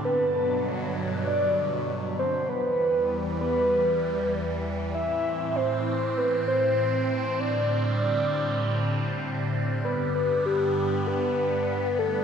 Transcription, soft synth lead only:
X:1
M:4/4
L:1/8
Q:1/4=98
K:G
V:1 name="Soft synth lead"
B B2 z d2 z c | B3 B4 z | e2 c2 B c3 | d2 d3 z3 |
B B G2 B3 A |]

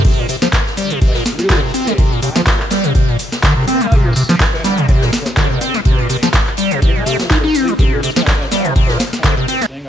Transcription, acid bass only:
X:1
M:4/4
L:1/16
Q:"Swing 16ths" 1/4=124
K:Gdor
V:1 name="Acid bass" clef=bass
z B,, C, F, z2 G, C, C, B,, z2 D, C, C G, | C, B,, C, F, z2 G, C, C, B,, z2 D, C, C G, | C, B,, C, F, z2 G, C, C, B,, z2 D, C, C G, | C, B,, C, F, z2 G, C, C, B,, C, z _E E C G, |
C, B,, C, F, z2 G, C, C, B,, z2 D, C, C G, |]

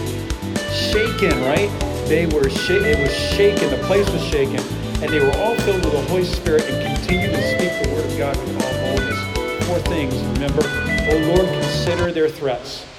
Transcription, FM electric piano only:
X:1
M:4/4
L:1/8
Q:1/4=119
K:Glyd
V:1 name="FM electric piano"
[EFAB]2 z3 [EFAB]2 [DF^GB]- | [DF^GB]2 z3 [DFGB]2 z | [DEGB]3 z2 [DEGA]2 [DGA=c]- | [DGA=c]2 z3 [DGABc]2 [EFAB]- |
[EFAB]2 z3 [EFAB]2 [DF^GB]- | [DF^GB]2 z2 [EFAB] [EFAB]2 z |]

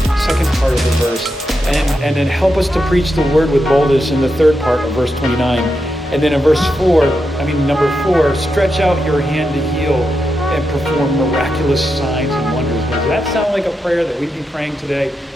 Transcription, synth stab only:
X:1
M:4/4
L:1/16
Q:"Swing 16ths" 1/4=125
K:Ebm
V:1 name="Synth stab"
z16 | z8 z2 [B,EGB] z3 [B,EGB] z | z8 z3 [B,EGB]2 z [B,EGB] z | z8 z2 [B,EGB] z4 z |
z16 | z8 z2 [B,EGB] z3 [B,EGB] z | z8 z3 [B,EGB]2 z [B,EGB] z |]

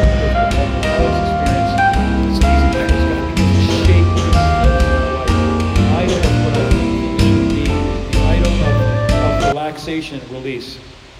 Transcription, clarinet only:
X:1
M:4/4
L:1/8
Q:"Swing" 1/4=126
K:Fm
V:1 name="Clarinet"
e f z e f3 g | z2 f c3 z2 | z2 f c3 z2 | z8 |
z4 (3=d c d =e f |]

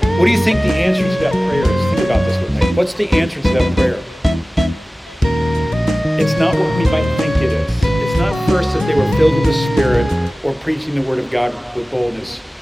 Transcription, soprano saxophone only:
X:1
M:4/4
L:1/16
Q:"Swing 16ths" 1/4=92
K:Ebdor
V:1 name="Soprano saxophone"
B3 e3 d2 B2 c2 d3 z | =B z2 B z B B B z2 =e z e z3 | B3 e3 d2 B2 c2 d3 z | _c3 G3 A2 c2 B2 A3 z |]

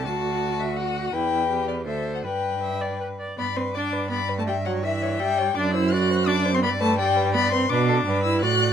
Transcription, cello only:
X:1
M:3/4
L:1/8
Q:1/4=166
K:G
V:1 name="Cello" clef=bass
D,,6 | E,,4 D,,2 | G,,4- G,, z | G,,6- |
G,,6 | F,,6 | G,,6 | [K:Bm] B,,2 G,,2 A,,2 |]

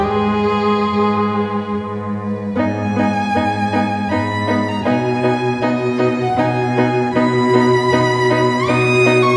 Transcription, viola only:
X:1
M:3/4
L:1/8
Q:1/4=78
K:G#m
V:1 name="Viola"
G,4- G, z | B, B, B, B, B, B, | B, B, B, B, B, B, | B, B, B, B, B, B, |]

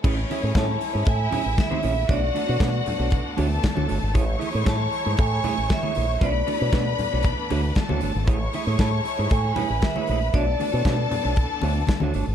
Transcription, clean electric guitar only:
X:1
M:4/4
L:1/16
Q:1/4=116
K:A
V:1 name="Clean electric guitar"
[CEGc] z [CEGe] [CEGc] [CEGc] z2 [CEGc] z2 [CEGc] z2 [CEGc] [CEGc] z | [A,DFc] z [A,DFd] [A,DFc] [A,DFc] z2 [A,DFc] z2 [A,DFc] z2 [A,DFc] [A,DFc] z | [A,EGc] z [A,EGe] [A,EGc] [A,EGc] z2 [A,EGc] z2 [A,EGc] z2 [A,EGc] [A,EGc] z | [A,DFc]2 [A,DFd] [A,DFc] [A,DFc] z2 [A,DFc] z2 [A,DFc] z2 [A,DFc] [A,DFc] z |
[A,EGc] z [A,EGe] [A,EGc] [A,EGc] z2 [A,EGc] z2 [A,EGc] z2 [A,EGc] [A,EGc] z | [A,DFc] z [A,DFd] [A,DFc] [A,DFc] z2 [A,DFc] z2 [A,DFc] z2 [A,DFc] [A,DFc] z |]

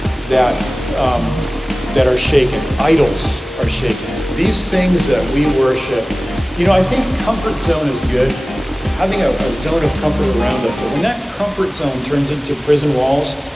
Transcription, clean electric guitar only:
X:1
M:4/4
L:1/16
Q:"Swing 16ths" 1/4=109
K:Fm
V:1 name="Clean electric guitar"
[A,CEG] z [A,CEG] z4 [A,CEG] z4 z [A,CEF] z2 | [A,CEG] z [A,CEG] z4 [A,CEG] z4 z [A,CEF] z2 | [A,CEG] z [A,CEG] z4 [A,CEG] z4 z [A,CEF] z2 | [A,CEG] z [A,CEG] z4 [A,CEG] z4 z [A,CEF] z2 |
[A,CEG] z [A,CEG] z4 [A,CEG] z3 [A,CEA]2 [A,CEB] [A,CEG] [A,CEA] |]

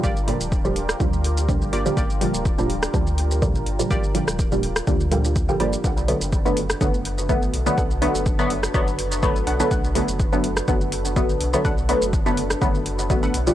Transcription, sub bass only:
X:1
M:4/4
L:1/16
Q:"Swing 16ths" 1/4=124
K:Bm
V:1 name="Sub bass" clef=bass
G,,,2 z D,,,4 z D,,4- D,, =F,,, G,,, z | G,,,2 z D,,,4 z D,,4- D,, =F,,, G,,, z | G,,,2 z D,,,4 z D,,4- D,, =F,,, G,,, z | B,,,2 z F,,,4 z F,,,4- F,,, A,,, B,,, z |
B,,,2 z F,,,4 z F,,,4- F,,, A,,, B,,, z | B,,,2 z F,,,4 z F,,,4- F,,, A,,, B,,, z | B,,,2 z F,,,4 z F,,,4- F,,, A,,, B,,, z |]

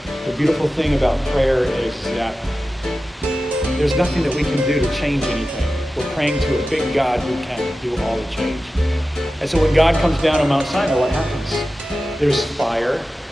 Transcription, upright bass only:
X:1
M:4/4
L:1/8
Q:"Swing" 1/4=152
K:Amix
V:1 name="Upright bass" clef=bass
A,,,4 E,,,4 | A,,,4 A,,,4 | D,,2 =C,,2 B,,,2 A,,,2 | G,,,4 D,,4 |
D,,4 A,,,4 | A,,,4 D,,4 | G,,,4 D,,4 | ^G,,,4 D,,4 |]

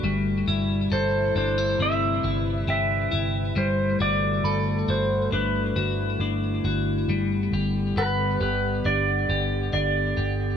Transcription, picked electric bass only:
X:1
M:4/4
L:1/8
Q:1/4=68
K:G
V:1 name="Picked electric bass" clef=bass
G,,, G,,, G,,, G,,, G,,, G,,, G,,, G,,, | G,,, G,,, G,,, G,,, G,,, G,,, G,,, G,,, | G,,, G,,, G,,, G,,, G,,, G,,, G,,, G,,, |]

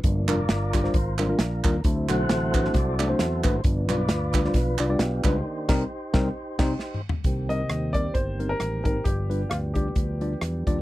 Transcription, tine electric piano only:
X:1
M:4/4
L:1/16
Q:"Swing" 1/4=133
K:Cm
V:1 name="Tine electric piano"
z2 [G,DFB] z3 [G,DFG] [G,DFc] z2 [G,DFB] [G,DFB] z2 [G,DFB] z | z2 [=A,D^Fc] z3 [A,DF=B] [A,DFc] z2 [A,DFd] [A,DFc] z2 [A,DFB] z | z2 [G,DF=B] z3 [G,DFB] [G,DFd] z2 [G,DFd] [G,DFd] z2 [G,DFB] z | z2 [G,CEB]2 z2 [G,CEB]2 z2 [G,CEc]2 z4 |
z2 [G,CEB] z3 [G,CEB] z3 [G,CEB] z3 [G,CEB] z | z2 [G,DF=B] z3 [G,DFd] z3 [G,DFd] z3 [G,DFd] z |]
V:2 name="Tine electric piano" clef=bass
G,,6 z8 z2 | D,6 z8 z2 | G,,6 z8 z2 | z16 |
C,6 z8 z2 | G,,6 z8 z2 |]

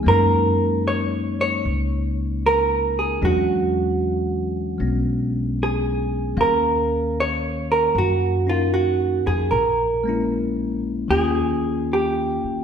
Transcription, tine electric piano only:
X:1
M:4/4
L:1/8
Q:"Swing" 1/4=76
K:Ebm
V:1 name="Tine electric piano"
[A,B,DE]8 | [^F,^G,^C=D]4 [G,=B,C]4 | [E,B,Df]4- [E,B,Df] [DEB]3 | z [A,B,D_F]3 [E,B,D=F]4 |]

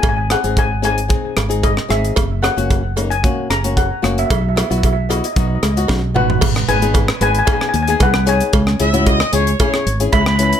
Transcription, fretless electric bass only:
X:1
M:4/4
L:1/16
Q:1/4=113
K:G#phr
V:1 name="Fretless electric bass" clef=bass
G,,,3 G,,,6- G,,, G,,,4 G,,,2 | F,,,3 F,,,6- F,,, F,,,4 F,,,2 | B,,,3 B,,,4- B,,, B,,,2 C,,2 B,,,2 A,,,2 | G,,,2 G,,,4 G,,,2 z2 D,,2 =C,,4 |
C,,2 C,,4 C,,2 z2 G,,,2 C,,4 |]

